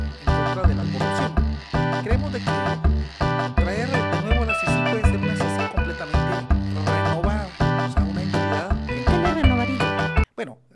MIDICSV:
0, 0, Header, 1, 6, 480
1, 0, Start_track
1, 0, Key_signature, 1, "major"
1, 0, Tempo, 366524
1, 842, Time_signature, 4, 2, 24, 8
1, 13406, End_track
2, 0, Start_track
2, 0, Title_t, "Clean electric guitar"
2, 0, Program_c, 0, 27
2, 0, Note_on_c, 0, 71, 86
2, 310, Note_off_c, 0, 71, 0
2, 4682, Note_on_c, 0, 71, 85
2, 5159, Note_on_c, 0, 74, 93
2, 5176, Note_off_c, 0, 71, 0
2, 5606, Note_off_c, 0, 74, 0
2, 5639, Note_on_c, 0, 74, 96
2, 5705, Note_off_c, 0, 74, 0
2, 5884, Note_on_c, 0, 76, 95
2, 6329, Note_off_c, 0, 76, 0
2, 6366, Note_on_c, 0, 74, 91
2, 6432, Note_off_c, 0, 74, 0
2, 6608, Note_on_c, 0, 71, 89
2, 6673, Note_off_c, 0, 71, 0
2, 6852, Note_on_c, 0, 71, 83
2, 7292, Note_off_c, 0, 71, 0
2, 7338, Note_on_c, 0, 69, 70
2, 7403, Note_off_c, 0, 69, 0
2, 7577, Note_on_c, 0, 71, 74
2, 8238, Note_off_c, 0, 71, 0
2, 11639, Note_on_c, 0, 71, 91
2, 12086, Note_off_c, 0, 71, 0
2, 12112, Note_on_c, 0, 76, 90
2, 12178, Note_off_c, 0, 76, 0
2, 12363, Note_on_c, 0, 74, 93
2, 12828, Note_off_c, 0, 74, 0
2, 12833, Note_on_c, 0, 71, 95
2, 13051, Note_off_c, 0, 71, 0
2, 13067, Note_on_c, 0, 71, 79
2, 13305, Note_on_c, 0, 69, 83
2, 13322, Note_off_c, 0, 71, 0
2, 13406, Note_off_c, 0, 69, 0
2, 13406, End_track
3, 0, Start_track
3, 0, Title_t, "Transistor combo organ"
3, 0, Program_c, 1, 18
3, 360, Note_on_c, 1, 62, 80
3, 364, Note_on_c, 1, 67, 71
3, 367, Note_on_c, 1, 71, 91
3, 697, Note_off_c, 1, 62, 0
3, 699, Note_off_c, 1, 67, 0
3, 701, Note_off_c, 1, 71, 0
3, 1318, Note_on_c, 1, 62, 81
3, 1323, Note_on_c, 1, 67, 75
3, 1328, Note_on_c, 1, 71, 92
3, 1656, Note_off_c, 1, 62, 0
3, 1658, Note_off_c, 1, 67, 0
3, 1661, Note_off_c, 1, 71, 0
3, 2279, Note_on_c, 1, 62, 81
3, 2284, Note_on_c, 1, 67, 74
3, 2290, Note_on_c, 1, 71, 85
3, 2616, Note_off_c, 1, 62, 0
3, 2619, Note_off_c, 1, 67, 0
3, 2622, Note_off_c, 1, 71, 0
3, 3244, Note_on_c, 1, 62, 79
3, 3250, Note_on_c, 1, 67, 70
3, 3251, Note_on_c, 1, 71, 91
3, 3579, Note_off_c, 1, 62, 0
3, 3582, Note_off_c, 1, 67, 0
3, 3582, Note_off_c, 1, 71, 0
3, 4197, Note_on_c, 1, 62, 73
3, 4204, Note_on_c, 1, 67, 75
3, 4211, Note_on_c, 1, 71, 90
3, 4535, Note_off_c, 1, 62, 0
3, 4538, Note_off_c, 1, 67, 0
3, 4542, Note_off_c, 1, 71, 0
3, 5160, Note_on_c, 1, 62, 69
3, 5163, Note_on_c, 1, 67, 59
3, 5170, Note_on_c, 1, 71, 70
3, 5496, Note_off_c, 1, 62, 0
3, 5498, Note_off_c, 1, 67, 0
3, 5501, Note_off_c, 1, 71, 0
3, 6113, Note_on_c, 1, 62, 64
3, 6122, Note_on_c, 1, 67, 64
3, 6124, Note_on_c, 1, 71, 76
3, 6453, Note_off_c, 1, 62, 0
3, 6457, Note_off_c, 1, 67, 0
3, 6458, Note_off_c, 1, 71, 0
3, 7075, Note_on_c, 1, 62, 68
3, 7084, Note_on_c, 1, 67, 65
3, 7089, Note_on_c, 1, 71, 74
3, 7413, Note_off_c, 1, 62, 0
3, 7418, Note_off_c, 1, 67, 0
3, 7420, Note_off_c, 1, 71, 0
3, 8034, Note_on_c, 1, 62, 63
3, 8036, Note_on_c, 1, 67, 61
3, 8041, Note_on_c, 1, 71, 73
3, 8373, Note_off_c, 1, 62, 0
3, 8374, Note_off_c, 1, 67, 0
3, 8376, Note_off_c, 1, 71, 0
3, 8997, Note_on_c, 1, 62, 78
3, 9000, Note_on_c, 1, 67, 73
3, 9008, Note_on_c, 1, 71, 96
3, 9334, Note_off_c, 1, 62, 0
3, 9335, Note_off_c, 1, 67, 0
3, 9339, Note_off_c, 1, 71, 0
3, 9950, Note_on_c, 1, 62, 82
3, 9957, Note_on_c, 1, 67, 78
3, 9961, Note_on_c, 1, 71, 86
3, 10290, Note_off_c, 1, 62, 0
3, 10294, Note_off_c, 1, 67, 0
3, 10296, Note_off_c, 1, 71, 0
3, 10913, Note_on_c, 1, 62, 79
3, 10918, Note_on_c, 1, 67, 73
3, 10923, Note_on_c, 1, 71, 86
3, 11252, Note_off_c, 1, 62, 0
3, 11255, Note_off_c, 1, 67, 0
3, 11257, Note_off_c, 1, 71, 0
3, 11872, Note_on_c, 1, 62, 68
3, 11879, Note_on_c, 1, 67, 61
3, 11881, Note_on_c, 1, 71, 73
3, 12212, Note_off_c, 1, 62, 0
3, 12216, Note_off_c, 1, 67, 0
3, 12217, Note_off_c, 1, 71, 0
3, 12840, Note_on_c, 1, 62, 64
3, 12843, Note_on_c, 1, 67, 63
3, 12847, Note_on_c, 1, 71, 79
3, 13177, Note_off_c, 1, 62, 0
3, 13178, Note_off_c, 1, 67, 0
3, 13180, Note_off_c, 1, 71, 0
3, 13406, End_track
4, 0, Start_track
4, 0, Title_t, "Upright bass"
4, 0, Program_c, 2, 32
4, 359, Note_on_c, 2, 47, 78
4, 744, Note_off_c, 2, 47, 0
4, 839, Note_on_c, 2, 43, 86
4, 1608, Note_off_c, 2, 43, 0
4, 1797, Note_on_c, 2, 38, 88
4, 1991, Note_off_c, 2, 38, 0
4, 2288, Note_on_c, 2, 47, 78
4, 2669, Note_off_c, 2, 47, 0
4, 2766, Note_on_c, 2, 43, 88
4, 3532, Note_off_c, 2, 43, 0
4, 3727, Note_on_c, 2, 38, 93
4, 3916, Note_off_c, 2, 38, 0
4, 4207, Note_on_c, 2, 47, 80
4, 4588, Note_off_c, 2, 47, 0
4, 4682, Note_on_c, 2, 43, 92
4, 5449, Note_off_c, 2, 43, 0
4, 5642, Note_on_c, 2, 38, 86
4, 5833, Note_off_c, 2, 38, 0
4, 6125, Note_on_c, 2, 47, 79
4, 6507, Note_off_c, 2, 47, 0
4, 6600, Note_on_c, 2, 43, 88
4, 7367, Note_off_c, 2, 43, 0
4, 7560, Note_on_c, 2, 38, 82
4, 7751, Note_off_c, 2, 38, 0
4, 8038, Note_on_c, 2, 47, 75
4, 8422, Note_off_c, 2, 47, 0
4, 8518, Note_on_c, 2, 43, 97
4, 9286, Note_off_c, 2, 43, 0
4, 9477, Note_on_c, 2, 38, 92
4, 9670, Note_off_c, 2, 38, 0
4, 9959, Note_on_c, 2, 47, 82
4, 10343, Note_off_c, 2, 47, 0
4, 10438, Note_on_c, 2, 43, 93
4, 11207, Note_off_c, 2, 43, 0
4, 11402, Note_on_c, 2, 38, 84
4, 11593, Note_off_c, 2, 38, 0
4, 11645, Note_on_c, 2, 47, 72
4, 11858, Note_off_c, 2, 47, 0
4, 11879, Note_on_c, 2, 45, 78
4, 12095, Note_off_c, 2, 45, 0
4, 12124, Note_on_c, 2, 43, 81
4, 12338, Note_off_c, 2, 43, 0
4, 12360, Note_on_c, 2, 43, 90
4, 13129, Note_off_c, 2, 43, 0
4, 13322, Note_on_c, 2, 38, 91
4, 13406, Note_off_c, 2, 38, 0
4, 13406, End_track
5, 0, Start_track
5, 0, Title_t, "Two-headed folk drums"
5, 358, Note_on_c, 9, 36, 70
5, 358, Note_on_c, 9, 37, 77
5, 489, Note_off_c, 9, 36, 0
5, 489, Note_off_c, 9, 37, 0
5, 602, Note_on_c, 9, 37, 76
5, 733, Note_off_c, 9, 37, 0
5, 838, Note_on_c, 9, 36, 83
5, 839, Note_on_c, 9, 37, 86
5, 969, Note_off_c, 9, 36, 0
5, 970, Note_off_c, 9, 37, 0
5, 1321, Note_on_c, 9, 37, 79
5, 1452, Note_off_c, 9, 37, 0
5, 1555, Note_on_c, 9, 37, 79
5, 1686, Note_off_c, 9, 37, 0
5, 1792, Note_on_c, 9, 37, 81
5, 1798, Note_on_c, 9, 36, 82
5, 1923, Note_off_c, 9, 37, 0
5, 1929, Note_off_c, 9, 36, 0
5, 2280, Note_on_c, 9, 37, 82
5, 2411, Note_off_c, 9, 37, 0
5, 2523, Note_on_c, 9, 37, 79
5, 2654, Note_off_c, 9, 37, 0
5, 2760, Note_on_c, 9, 37, 77
5, 2762, Note_on_c, 9, 36, 80
5, 2891, Note_off_c, 9, 37, 0
5, 2893, Note_off_c, 9, 36, 0
5, 3243, Note_on_c, 9, 37, 78
5, 3374, Note_off_c, 9, 37, 0
5, 3485, Note_on_c, 9, 37, 84
5, 3616, Note_off_c, 9, 37, 0
5, 3724, Note_on_c, 9, 36, 82
5, 3724, Note_on_c, 9, 37, 74
5, 3855, Note_off_c, 9, 36, 0
5, 3855, Note_off_c, 9, 37, 0
5, 4202, Note_on_c, 9, 37, 84
5, 4333, Note_off_c, 9, 37, 0
5, 4442, Note_on_c, 9, 37, 79
5, 4573, Note_off_c, 9, 37, 0
5, 4682, Note_on_c, 9, 37, 88
5, 4683, Note_on_c, 9, 36, 76
5, 4813, Note_off_c, 9, 37, 0
5, 4814, Note_off_c, 9, 36, 0
5, 5165, Note_on_c, 9, 37, 76
5, 5296, Note_off_c, 9, 37, 0
5, 5403, Note_on_c, 9, 37, 78
5, 5534, Note_off_c, 9, 37, 0
5, 5643, Note_on_c, 9, 36, 84
5, 5648, Note_on_c, 9, 37, 75
5, 5774, Note_off_c, 9, 36, 0
5, 5779, Note_off_c, 9, 37, 0
5, 6118, Note_on_c, 9, 37, 80
5, 6249, Note_off_c, 9, 37, 0
5, 6363, Note_on_c, 9, 37, 76
5, 6494, Note_off_c, 9, 37, 0
5, 6597, Note_on_c, 9, 37, 86
5, 6599, Note_on_c, 9, 36, 76
5, 6728, Note_off_c, 9, 37, 0
5, 6730, Note_off_c, 9, 36, 0
5, 7080, Note_on_c, 9, 37, 79
5, 7211, Note_off_c, 9, 37, 0
5, 7321, Note_on_c, 9, 37, 77
5, 7452, Note_off_c, 9, 37, 0
5, 7559, Note_on_c, 9, 36, 81
5, 7561, Note_on_c, 9, 37, 78
5, 7690, Note_off_c, 9, 36, 0
5, 7692, Note_off_c, 9, 37, 0
5, 8036, Note_on_c, 9, 37, 76
5, 8037, Note_on_c, 9, 36, 68
5, 8167, Note_off_c, 9, 37, 0
5, 8168, Note_off_c, 9, 36, 0
5, 8279, Note_on_c, 9, 37, 74
5, 8410, Note_off_c, 9, 37, 0
5, 8517, Note_on_c, 9, 36, 84
5, 8520, Note_on_c, 9, 37, 77
5, 8648, Note_off_c, 9, 36, 0
5, 8651, Note_off_c, 9, 37, 0
5, 8996, Note_on_c, 9, 37, 84
5, 9127, Note_off_c, 9, 37, 0
5, 9240, Note_on_c, 9, 37, 79
5, 9371, Note_off_c, 9, 37, 0
5, 9476, Note_on_c, 9, 36, 74
5, 9478, Note_on_c, 9, 37, 79
5, 9607, Note_off_c, 9, 36, 0
5, 9609, Note_off_c, 9, 37, 0
5, 9960, Note_on_c, 9, 37, 84
5, 10091, Note_off_c, 9, 37, 0
5, 10195, Note_on_c, 9, 37, 75
5, 10326, Note_off_c, 9, 37, 0
5, 10435, Note_on_c, 9, 37, 81
5, 10436, Note_on_c, 9, 36, 80
5, 10566, Note_off_c, 9, 37, 0
5, 10567, Note_off_c, 9, 36, 0
5, 10918, Note_on_c, 9, 37, 77
5, 11049, Note_off_c, 9, 37, 0
5, 11158, Note_on_c, 9, 37, 77
5, 11289, Note_off_c, 9, 37, 0
5, 11399, Note_on_c, 9, 36, 76
5, 11399, Note_on_c, 9, 37, 76
5, 11530, Note_off_c, 9, 36, 0
5, 11530, Note_off_c, 9, 37, 0
5, 11875, Note_on_c, 9, 37, 80
5, 11878, Note_on_c, 9, 36, 68
5, 12006, Note_off_c, 9, 37, 0
5, 12009, Note_off_c, 9, 36, 0
5, 12112, Note_on_c, 9, 37, 85
5, 12243, Note_off_c, 9, 37, 0
5, 12356, Note_on_c, 9, 37, 86
5, 12358, Note_on_c, 9, 36, 84
5, 12487, Note_off_c, 9, 37, 0
5, 12489, Note_off_c, 9, 36, 0
5, 12837, Note_on_c, 9, 37, 80
5, 12968, Note_off_c, 9, 37, 0
5, 13080, Note_on_c, 9, 37, 79
5, 13211, Note_off_c, 9, 37, 0
5, 13317, Note_on_c, 9, 37, 80
5, 13320, Note_on_c, 9, 36, 80
5, 13406, Note_off_c, 9, 36, 0
5, 13406, Note_off_c, 9, 37, 0
5, 13406, End_track
6, 0, Start_track
6, 0, Title_t, "Drums"
6, 117, Note_on_c, 9, 63, 30
6, 248, Note_off_c, 9, 63, 0
6, 353, Note_on_c, 9, 63, 70
6, 360, Note_on_c, 9, 73, 69
6, 484, Note_off_c, 9, 63, 0
6, 491, Note_off_c, 9, 73, 0
6, 602, Note_on_c, 9, 73, 67
6, 733, Note_off_c, 9, 73, 0
6, 834, Note_on_c, 9, 63, 32
6, 836, Note_on_c, 9, 74, 65
6, 965, Note_off_c, 9, 63, 0
6, 967, Note_off_c, 9, 74, 0
6, 1072, Note_on_c, 9, 63, 68
6, 1203, Note_off_c, 9, 63, 0
6, 1313, Note_on_c, 9, 63, 91
6, 1315, Note_on_c, 9, 73, 65
6, 1444, Note_off_c, 9, 63, 0
6, 1446, Note_off_c, 9, 73, 0
6, 1549, Note_on_c, 9, 63, 64
6, 1564, Note_on_c, 9, 73, 67
6, 1680, Note_off_c, 9, 63, 0
6, 1695, Note_off_c, 9, 73, 0
6, 1803, Note_on_c, 9, 74, 60
6, 1934, Note_off_c, 9, 74, 0
6, 2034, Note_on_c, 9, 63, 32
6, 2165, Note_off_c, 9, 63, 0
6, 2272, Note_on_c, 9, 63, 81
6, 2285, Note_on_c, 9, 73, 65
6, 2403, Note_off_c, 9, 63, 0
6, 2416, Note_off_c, 9, 73, 0
6, 2518, Note_on_c, 9, 73, 69
6, 2649, Note_off_c, 9, 73, 0
6, 2754, Note_on_c, 9, 63, 30
6, 2763, Note_on_c, 9, 74, 68
6, 2885, Note_off_c, 9, 63, 0
6, 2894, Note_off_c, 9, 74, 0
6, 3232, Note_on_c, 9, 63, 101
6, 3244, Note_on_c, 9, 73, 67
6, 3363, Note_off_c, 9, 63, 0
6, 3375, Note_off_c, 9, 73, 0
6, 3477, Note_on_c, 9, 63, 66
6, 3486, Note_on_c, 9, 73, 64
6, 3608, Note_off_c, 9, 63, 0
6, 3617, Note_off_c, 9, 73, 0
6, 3728, Note_on_c, 9, 74, 65
6, 3859, Note_off_c, 9, 74, 0
6, 3964, Note_on_c, 9, 63, 32
6, 4095, Note_off_c, 9, 63, 0
6, 4198, Note_on_c, 9, 63, 75
6, 4206, Note_on_c, 9, 73, 66
6, 4329, Note_off_c, 9, 63, 0
6, 4337, Note_off_c, 9, 73, 0
6, 4443, Note_on_c, 9, 73, 63
6, 4574, Note_off_c, 9, 73, 0
6, 4677, Note_on_c, 9, 74, 70
6, 4682, Note_on_c, 9, 63, 31
6, 4808, Note_off_c, 9, 74, 0
6, 4813, Note_off_c, 9, 63, 0
6, 4920, Note_on_c, 9, 63, 68
6, 5051, Note_off_c, 9, 63, 0
6, 5158, Note_on_c, 9, 63, 96
6, 5164, Note_on_c, 9, 73, 61
6, 5289, Note_off_c, 9, 63, 0
6, 5295, Note_off_c, 9, 73, 0
6, 5400, Note_on_c, 9, 63, 72
6, 5403, Note_on_c, 9, 73, 64
6, 5531, Note_off_c, 9, 63, 0
6, 5534, Note_off_c, 9, 73, 0
6, 5646, Note_on_c, 9, 74, 58
6, 5777, Note_off_c, 9, 74, 0
6, 5876, Note_on_c, 9, 63, 34
6, 6007, Note_off_c, 9, 63, 0
6, 6114, Note_on_c, 9, 63, 76
6, 6123, Note_on_c, 9, 73, 62
6, 6245, Note_off_c, 9, 63, 0
6, 6254, Note_off_c, 9, 73, 0
6, 6361, Note_on_c, 9, 73, 65
6, 6492, Note_off_c, 9, 73, 0
6, 6596, Note_on_c, 9, 63, 32
6, 6602, Note_on_c, 9, 74, 63
6, 6727, Note_off_c, 9, 63, 0
6, 6733, Note_off_c, 9, 74, 0
6, 6840, Note_on_c, 9, 63, 69
6, 6971, Note_off_c, 9, 63, 0
6, 7074, Note_on_c, 9, 63, 94
6, 7077, Note_on_c, 9, 73, 70
6, 7205, Note_off_c, 9, 63, 0
6, 7208, Note_off_c, 9, 73, 0
6, 7314, Note_on_c, 9, 73, 66
6, 7445, Note_off_c, 9, 73, 0
6, 7552, Note_on_c, 9, 74, 64
6, 7683, Note_off_c, 9, 74, 0
6, 7800, Note_on_c, 9, 63, 34
6, 7931, Note_off_c, 9, 63, 0
6, 8030, Note_on_c, 9, 73, 67
6, 8043, Note_on_c, 9, 63, 78
6, 8161, Note_off_c, 9, 73, 0
6, 8174, Note_off_c, 9, 63, 0
6, 8276, Note_on_c, 9, 73, 65
6, 8407, Note_off_c, 9, 73, 0
6, 8509, Note_on_c, 9, 74, 65
6, 8516, Note_on_c, 9, 63, 31
6, 8640, Note_off_c, 9, 74, 0
6, 8647, Note_off_c, 9, 63, 0
6, 8994, Note_on_c, 9, 73, 61
6, 8998, Note_on_c, 9, 63, 93
6, 9125, Note_off_c, 9, 73, 0
6, 9129, Note_off_c, 9, 63, 0
6, 9233, Note_on_c, 9, 73, 69
6, 9240, Note_on_c, 9, 63, 72
6, 9364, Note_off_c, 9, 73, 0
6, 9371, Note_off_c, 9, 63, 0
6, 9475, Note_on_c, 9, 74, 64
6, 9606, Note_off_c, 9, 74, 0
6, 9718, Note_on_c, 9, 63, 34
6, 9849, Note_off_c, 9, 63, 0
6, 9955, Note_on_c, 9, 63, 83
6, 9955, Note_on_c, 9, 73, 67
6, 10086, Note_off_c, 9, 63, 0
6, 10086, Note_off_c, 9, 73, 0
6, 10203, Note_on_c, 9, 73, 64
6, 10334, Note_off_c, 9, 73, 0
6, 10437, Note_on_c, 9, 63, 30
6, 10443, Note_on_c, 9, 74, 66
6, 10568, Note_off_c, 9, 63, 0
6, 10574, Note_off_c, 9, 74, 0
6, 10682, Note_on_c, 9, 63, 68
6, 10813, Note_off_c, 9, 63, 0
6, 10922, Note_on_c, 9, 63, 94
6, 10924, Note_on_c, 9, 73, 68
6, 11053, Note_off_c, 9, 63, 0
6, 11055, Note_off_c, 9, 73, 0
6, 11169, Note_on_c, 9, 73, 66
6, 11300, Note_off_c, 9, 73, 0
6, 11405, Note_on_c, 9, 74, 64
6, 11536, Note_off_c, 9, 74, 0
6, 11640, Note_on_c, 9, 63, 32
6, 11771, Note_off_c, 9, 63, 0
6, 11880, Note_on_c, 9, 73, 67
6, 11883, Note_on_c, 9, 63, 76
6, 12011, Note_off_c, 9, 73, 0
6, 12014, Note_off_c, 9, 63, 0
6, 12120, Note_on_c, 9, 73, 67
6, 12251, Note_off_c, 9, 73, 0
6, 12359, Note_on_c, 9, 63, 29
6, 12361, Note_on_c, 9, 74, 66
6, 12364, Note_on_c, 9, 65, 63
6, 12490, Note_off_c, 9, 63, 0
6, 12492, Note_off_c, 9, 74, 0
6, 12495, Note_off_c, 9, 65, 0
6, 12839, Note_on_c, 9, 63, 97
6, 12842, Note_on_c, 9, 73, 65
6, 12847, Note_on_c, 9, 65, 65
6, 12970, Note_off_c, 9, 63, 0
6, 12973, Note_off_c, 9, 73, 0
6, 12978, Note_off_c, 9, 65, 0
6, 13079, Note_on_c, 9, 73, 65
6, 13082, Note_on_c, 9, 63, 68
6, 13084, Note_on_c, 9, 65, 64
6, 13210, Note_off_c, 9, 73, 0
6, 13213, Note_off_c, 9, 63, 0
6, 13215, Note_off_c, 9, 65, 0
6, 13320, Note_on_c, 9, 74, 63
6, 13324, Note_on_c, 9, 65, 60
6, 13406, Note_off_c, 9, 65, 0
6, 13406, Note_off_c, 9, 74, 0
6, 13406, End_track
0, 0, End_of_file